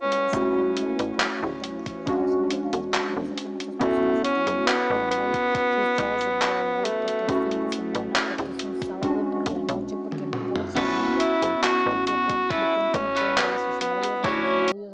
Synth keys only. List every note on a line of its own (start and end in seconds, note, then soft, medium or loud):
0.00 0.24 B3 medium
0.00 0.25 C#4 medium
0.00 0.25 E4 medium
0.00 0.26 F#4 loud
0.32 1.98 A3 medium
0.32 1.98 C#4 medium
0.32 1.99 E4 medium
0.32 1.99 F#4 medium
2.05 3.72 G#3 medium
2.05 3.72 C#4 medium
2.05 3.73 D4 medium
2.05 3.73 F#4 medium
3.79 7.20 B3 medium
3.79 7.20 C#4 medium
3.79 7.21 E4 medium
3.79 7.21 F#4 loud
7.27 8.94 A3 medium
7.27 8.94 C#4 medium
7.27 8.95 E4 medium
7.27 8.95 F#4 medium
9.01 10.67 G#3 medium
9.01 10.68 C#4 medium
9.01 10.68 D4 medium
9.01 10.69 F#4 medium
10.75 14.15 B3 medium
10.75 14.16 C#4 medium
10.75 14.16 E4 medium
10.75 14.17 F#4 loud
14.23 14.72 A3 medium
14.23 14.72 E4 medium
14.23 14.72 F#4 medium
14.23 14.72 C#5 medium